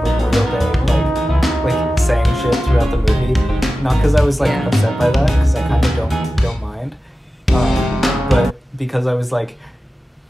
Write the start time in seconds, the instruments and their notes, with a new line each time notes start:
Already playing: trombone D#4
0.05 analog synth bass A#1, clean electric guitar F#3 B3 D#4 A#4, closed hi-hat
0.19 clean electric guitar F#3 B3 D#4 A#4, trombone B3, closed hi-hat
0.32 analog synth bass G#2, trombone B3, snare, clap, closed hi-hat
0.47 clean electric guitar F#3 B3 D#4 A#4
0.60 analog synth bass D#2, clean electric guitar F#3 B3 D#4 B4, closed hi-hat
0.74 analog synth bass C2, muted clean electric guitar stroke, kick
0.88 analog synth bass C#2, clean electric guitar E3 B3 D#4 G#4, trombone D#4, kick, closed hi-hat
1.15 clean electric guitar E3 B3 D#4 G#4, closed hi-hat
1.29 analog synth bass C#2, clean electric guitar E3 B3 D#4 G#4, trombone E4
1.43 analog synth bass D#2, trombone D#4, snare, clap, closed hi-hat
1.57 muted clean electric guitar stroke
1.70 analog synth bass D#2, clean electric guitar E3 B3 D#4 G#4, closed hi-hat
1.84 muted clean electric guitar stroke
1.97 analog synth bass A#1, trombone F4, muted clean electric guitar stroke, kick, closed hi-hat
2.12 muted clean electric guitar stroke
2.25 clean electric guitar G#3 C#4 F4 C5, kick, closed hi-hat
2.39 clean electric guitar G#3 C#4 F4 C5, closed hi-hat
2.52 muted clean electric guitar stroke, snare, clap, closed hi-hat
2.66 analog synth bass C2, clean electric guitar G#3 C#4 F4 C5
2.80 analog synth bass D#1, clean electric guitar G#3 C#4 F4 C#5, closed hi-hat
2.94 analog synth bass E1, muted clean electric guitar stroke
3.08 analog synth bass F1, clean electric guitar G#3 D#4 G4 C5, kick, closed hi-hat
3.35 clean electric guitar G#3 D#4 G4 C5, kick, closed hi-hat
3.49 analog synth bass F1, clean electric guitar G#3 D#4 G4 C5
3.62 analog synth bass F1, snare, clap, closed hi-hat
3.77 muted clean electric guitar stroke
3.90 analog synth bass G#1, clean electric guitar F#3 B3 D#4 A#4, closed hi-hat
4.04 muted clean electric guitar stroke, closed hi-hat
4.17 muted clean electric guitar stroke, kick, closed hi-hat
4.32 muted clean electric guitar stroke
4.45 analog synth bass A#1, clean electric guitar F#3 B3 D#4 A#4, closed hi-hat
4.59 clean electric guitar F#3 B3 D#4 A#4
4.72 analog synth bass G#2, snare, clap, closed hi-hat
4.87 clean electric guitar F#3 B3 D#4 A#4
5.00 analog synth bass D#2, clean electric guitar F#3 B3 D#4 B4, closed hi-hat
5.14 analog synth bass C2, muted clean electric guitar stroke, kick
5.28 analog synth bass C#2, clean electric guitar E3 B3 D#4 G#4, kick, closed hi-hat
5.55 clean electric guitar E3 B3 D#4 G#4, closed hi-hat
5.69 analog synth bass C#2, clean electric guitar E3 B3 D#4 G#4
5.83 analog synth bass D#2, snare, clap, closed hi-hat
5.97 muted clean electric guitar stroke
6.10 analog synth bass D#2, clean electric guitar E3 B3 D#4 G#4, closed hi-hat
6.24 muted clean electric guitar stroke, closed hi-hat
6.38 kick, crash
7.48 analog synth bass F1, trombone C3, tine electric piano F3 G#3 C4 D#4 G4, muted clean electric guitar stroke, kick, crash
7.62 clean electric guitar D#3 G#3 C4 G4
7.76 clean electric guitar D#3 G#3 C4 G4, closed hi-hat
7.90 analog synth bass F1, muted clean electric guitar stroke
8.03 analog synth bass F1, trombone C#3, snare, clap, closed hi-hat
8.17 muted clean electric guitar stroke
8.31 analog synth bass G#1, clean electric guitar F#3 B3 D#4 A#4, tine electric piano F#3 A#3 B3 D#4 G#4, kick, closed hi-hat
8.44 muted clean electric guitar stroke, closed hi-hat